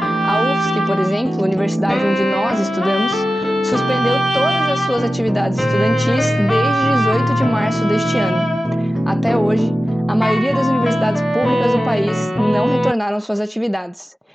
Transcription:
<<
  \new Staff \with { instrumentName = "Tenor saxophone" } { \time 6/8 \key e \phrygian \tempo 4. = 65 g'2 r4 | c'4 e'8 g'8 a'8 a'8 | g'2~ g'8 r8 | c'4 ees'8 g'4 f'8 |
e'2~ e'8 r8 | \key b \minor r4. fis'8 eis'8 e'8 | d'8 b8 a8 fis8 b4 | }
  \new Staff \with { instrumentName = "Tine electric piano" } { \clef bass \time 6/8 \key e \phrygian <e a d' g'>8 <e a d' g'>8 <e a d' g'>4 <e a d' fis'>8 <e a d' g'>8 | <d g c' e'>8 <d g c' g'>8 <d g c' g'>4 <d g c' f'>8 <d g c' e'>8 | <c f bes ees'>8 <c f bes ees'>8 <c f bes ees'>4 <c f bes d'>8 <c f bes ees'>8 | <bes, ees aes c'>8 <bes, ees aes bes>8 <bes, ees aes bes>4 <bes, ees aes ees'>8 <bes, ees aes c'>8 |
<b, e a d'>8 <b, e a e'>8 <b, e a d'>4 <b, e a e'>8 <b, e a cis'>8 | \key b \minor <b, e a d'>8 <b, e a d'>8 <b, e a b>4 <b, e a d'>8 <b, e a d'>8~ | <b, e a d'>8 <b, e a e'>8 <b, e a d'>4 <b, e a b>8 <b, e a e'>8 | }
>>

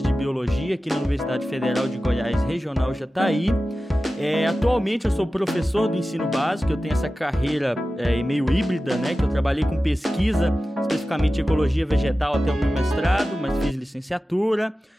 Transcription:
<<
  \new Staff \with { instrumentName = "Steel-string acoustic guitar" } { \time 4/4 \key cis \minor \tempo 4 = 105 r1 | r1 | r1 | r1 |
r1 | r4. <b' e''>16 <gis' cis''>8 <fis' b'>16 <dis' gis'>16 <b e'>4~ <b e'>16 | }
  \new Staff \with { instrumentName = "Synth stab" } { \time 4/4 \key cis \minor <gis b cis' e'>16 r8 <gis b cis' e'>16 r8 <gis b cis' e'>16 r16 <gis b cis' e'>8. <gis b cis' e'>8. <gis b cis' e'>8 | <gis b cis' e'>16 r8 <gis b cis' e'>16 r8 <gis b cis' e'>16 r16 <gis b cis' e'>8. <gis b cis' e'>8. <gis b cis' e'>8 | <e a cis' e'>16 r8 <e a cis' e'>16 r8 <e a cis' e'>16 r16 <e a cis' e'>8. <e a cis' e'>8. <e a cis' e'>8 | <fis a b e'>16 r8 <fis a b e'>16 r8 <fis a b e'>16 r16 <fis a b e'>8. <fis a b e'>8. <fis a b e'>8 |
<gis b cis' e'>16 r8 <gis b cis' e'>16 r8 <gis b cis' e'>16 r16 <gis b cis' e'>8. <gis b cis' e'>8. <gis b cis' e'>8 | <gis b cis' e'>16 r8 <gis b cis' e'>16 r8 <gis b cis' e'>16 r16 <gis b cis' e'>8. <gis b cis' e'>8. <gis b cis' e'>8 | }
  \new Staff \with { instrumentName = "Sub bass" } { \clef bass \time 4/4 \key cis \minor r1 | r1 | r1 | r1 |
cis,8. cis,8. r8 cis,8 r4 b,,8 | cis,8. b,,8. cis,8 cis,8. b,,16 r8 e,,8 | }
  \new DrumStaff \with { instrumentName = "Drums" } \drummode { \time 4/4 bd8. bd16 r8 sn16 bd16 r4 sn8 bd8 | bd8. bd16 r4 bd8. bd16 sn8. sn16 | bd8. bd16 r8 sn16 bd16 r4 sn8 bd8 | bd8. bd16 sn4 bd8. <bd ss>16 sn8 sn16 sn16 |
bd8. bd16 r8 sn16 bd16 r4 sn8 bd8 | bd8. bd16 r4 bd8. bd16 sn8. sn16 | }
>>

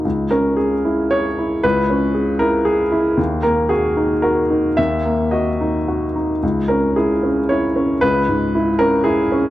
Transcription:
\new Staff \with { instrumentName = "Grand piano" } { \time 3/4 \key cis \dorian \tempo 4 = 114 << { r8 ais'8 gis'4 cis''4 | b'4. ais'8 gis'4 | r8 ais'8 gis'4 ais'4 | e''4 dis''4. r8 |
r8 ais'8 gis'4 cis''4 | b'4. ais'8 gis'4 | } \\ { cis,8 cis'4 e'8 gis'8 e'8 | cis,8 cis'8 gis'8 e'4 e'8 | dis,8 ais8 fis'8 dis'8 fis'8 dis'8 | dis,8 ais8 fis'8 dis'8 fis'8 dis'8 |
cis,8 cis'8 e'8 cis'8 e'8 cis'8 | cis,8 gis,8 e'8 cis'8 e'8 cis'8 | } >> }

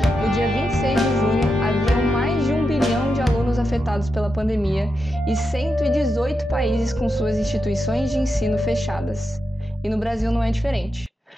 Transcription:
<<
  \new Staff \with { instrumentName = "Soft synth lead" } { \time 4/4 \key g \minor \tempo 4 = 65 g''2~ g''8 r4. | r4. f''8 d''4 c''16 bes'16 c''16 d''16~ | d''2~ d''8. r4 r16 | }
  \new Staff \with { instrumentName = "Felt piano" } { \time 4/4 \key g \minor <bes f' g' d''>4 <bes f' g' c''>4 <bes f' g' bes'>4 <bes f' g' d''>4 | r1 | r1 | }
  \new Staff \with { instrumentName = "Felt piano" } { \clef bass \time 4/4 \key g \minor g,4. r2 r8 | r1 | r1 | }
  \new Staff \with { instrumentName = "French horn section" } { \time 4/4 \key g \minor d'4 d'2 f'4 | r1 | r1 | }
  \new Staff \with { instrumentName = "French horn section" } { \time 4/4 \key g \minor <d g bes f' g'>1 | r1 | r1 | }
  \new Staff \with { instrumentName = "Fretless electric bass" } { \clef bass \time 4/4 \key g \minor g,,8. g,,8. g,,8 g,,4. a,,8 | d,8. c,16 d,2 c,8 g,,8 | g,,8. a,,16 g,,2 a,,8 bes,,8 | }
  \new DrumStaff \with { instrumentName = "Drums" } \drummode { \time 4/4 <bd tomfh>8. tomfh16 sn8 tomfh8 <bd tomfh>4 sn8 <bd tomfh>8 | r4 r4 r4 r4 | r4 r4 r4 r4 | }
>>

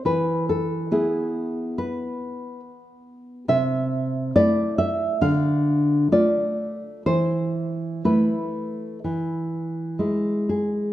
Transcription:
\new Staff \with { instrumentName = "Nylon-string guitar" } { \time 4/4 \key e \phrygian \tempo 4 = 68 << { b'8 a'8 gis'4 b'4 r4 | e''4 d''8 e''8 f''4 d''4 | c''4 b'2~ b'8 gis'8 | } \\ { e4 <b e'>2. | c4 <a e'>4 d4 <a f'>4 | e4 <a e'>4 e4 <gis e'>4 | } >> }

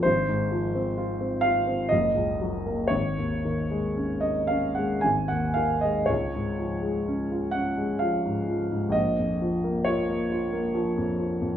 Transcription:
<<
  \new Staff \with { instrumentName = "Grand piano" } { \time 3/4 \key des \major \tempo 4 = 63 c''4. f''8 ees''4 | des''4~ des''16 ees''16 f''16 ges''16 aes''16 ges''16 f''16 ees''16 | des''4. ges''8 f''4 | ees''4 des''2 | }
  \new Staff \with { instrumentName = "Grand piano" } { \clef bass \time 3/4 \key des \major aes,,16 aes,16 f16 c'16 f'16 c'16 f'16 c'16 ges,,16 des,16 ges16 bes16 | aes,,16 ees,16 ees16 aes16 des'16 ees'16 des'16 aes16 aes,,16 ees,16 ees16 aes16 | des,16 aes,16 f16 aes16 des'16 f'16 des'16 aes16 f16 aes,16 f16 aes,16 | bes,,16 f,16 f16 bes16 f'16 bes16 f'16 bes16 f16 f,16 f16 f,16 | }
>>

